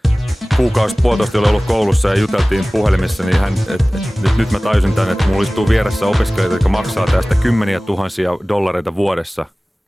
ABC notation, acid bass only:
X:1
M:4/4
L:1/16
Q:"Swing 16ths" 1/4=128
K:Am
V:1 name="Acid bass" clef=bass
A,, B,, A,,, A, G,, A,, A,, A, C, G, A,, A,, A,, B,, A,,, A, | G,, A,, A,, A, C, G, A,, A,, A,, B,, A,,, A, G,, A,, A,, A, | C, G, A,, A,, A,, B,, A,,, A, G,, A,, A,, A, C, G, A,, A,, | A,, B,, A,,, A, G,, A,, A,, A, C, G, A,, A,, A,, B,, A,,2 |
z16 |]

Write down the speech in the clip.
kuukausi puolitoista, oli ollut koulussa ja juteltiin puhelimissa, niin hän, et, et, et, nyt mä tajusin tänne, että kun mulla istuu vieressä opiskelijoita, jotka maksaa tästä kymmeniä tuhansia dollareita vuodessa,